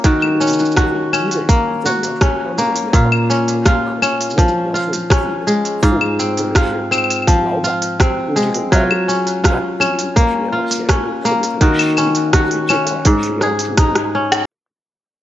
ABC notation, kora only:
X:1
M:4/4
L:1/8
Q:1/4=83
K:Ebdor
V:1 name="Kora"
[E,G] D G D B, G D B, | [B,,F] D F D F, F D A, | [A,,F] C F C F, F C A, | [G,F] D F D B, F D B, |
[E,G] D G D A,, A E D |]